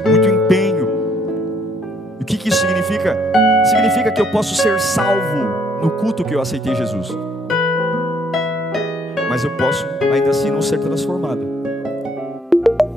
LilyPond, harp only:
\new Staff \with { instrumentName = "Harp" } { \time 6/8 \key e \major \tempo 4. = 48 a'2~ a'8 r8 | cis''4 fis''8 e''8 dis''8 cis''8 | b'2~ b'8 r8 | b'4 e''8 dis''8 cis''8 b'8 |
gis'2~ gis'8 r8 | }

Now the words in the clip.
muito empenho. E o que, que isso significa? Significa que eu posso ser salvo no culto que eu aceitei Jesus, mas eu posso ainda assim não ser transformado.